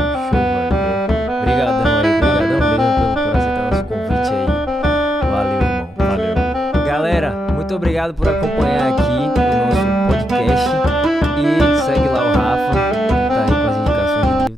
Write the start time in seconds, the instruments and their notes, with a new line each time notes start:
Already playing: tenor saxophone D4
0.14 tenor saxophone C4, frame drum
0.33 tenor saxophone B3, frame drum
0.70 tenor saxophone G3, frame drum
1.08 tenor saxophone A3, frame drum
1.28 tenor saxophone B3, frame drum
1.46 tenor saxophone B3, frame drum
1.66 tenor saxophone C4
1.84 tenor saxophone D4, frame drum
2.03 tenor saxophone E4, frame drum
2.21 tenor saxophone D4, frame drum
2.40 tenor saxophone E4, frame drum
2.59 tenor saxophone D4, frame drum
2.78 tenor saxophone C4, frame drum
2.97 frame drum
3.16 tenor saxophone D4
3.34 tenor saxophone B3, frame drum
3.71 tenor saxophone G3, frame drum
3.90 tenor saxophone A3
4.09 tenor saxophone B3, frame drum
4.28 tenor saxophone C4, frame drum
4.47 tenor saxophone D4, frame drum
4.67 tenor saxophone C4, frame drum
4.83 tenor saxophone D4, frame drum
5.22 tenor saxophone C4, frame drum
5.43 frame drum
5.60 tenor saxophone B3, frame drum
5.80 frame drum
5.98 tenor saxophone G3, frame drum
6.17 tenor saxophone A3
6.35 tenor saxophone B3, frame drum
6.54 tenor saxophone C4, frame drum
6.73 tenor saxophone D4, frame drum
6.92 tenor saxophone D4, frame drum
7.03 tenor saxophone A3
7.10 tenor saxophone G3, frame drum
7.48 frame drum
7.85 frame drum
8.04 frame drum
8.22 oud G3, tenor saxophone G3, frame drum
8.43 oud A3, tenor saxophone A3
8.60 oud B3, tenor saxophone B3, frame drum
8.79 oud C4, tenor saxophone C4, frame drum
8.98 oud D4, tenor saxophone D4, frame drum
9.17 tenor saxophone C4, frame drum
9.36 oud B3, tenor saxophone B3, frame drum
9.52 oud A3
9.71 oud G3, tenor saxophone G3, frame drum
9.92 frame drum
10.09 oud A3, tenor saxophone A3, frame drum
10.29 oud B3, tenor saxophone B3
10.47 tenor saxophone B3, oud B3, frame drum
10.66 oud C4, tenor saxophone C4
10.84 tenor saxophone D4, oud D4, frame drum
11.04 oud E4, tenor saxophone E4, frame drum
11.21 tenor saxophone D4, oud D4, frame drum
11.41 tenor saxophone E4, frame drum
11.60 oud D4, tenor saxophone D4, frame drum
11.78 oud C4, tenor saxophone C4
11.95 oud C4, frame drum
12.15 oud D4, tenor saxophone D4, frame drum
12.34 oud B3, tenor saxophone B3, frame drum
12.72 oud G3, tenor saxophone G3, frame drum
12.92 tenor saxophone A3, oud A3
13.09 oud B3, tenor saxophone B3, frame drum
13.29 tenor saxophone C4, frame drum
13.48 oud D4, tenor saxophone D4, frame drum
13.67 tenor saxophone C4, frame drum
13.86 oud D4, tenor saxophone D4, frame drum
14.23 oud C4, tenor saxophone C4, frame drum
14.40 oud C4, frame drum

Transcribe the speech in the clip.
Show, velho. Viu? Obrigadão aí, obrigadão mesmo pelo, por aceitar nosso convite aí. Valeu, irmão. Valeu. Galera, muito obrigado por acompanhar aqui o nosso podcast. E segue lá o Rafa. Ele tá aí com as indicações de livro.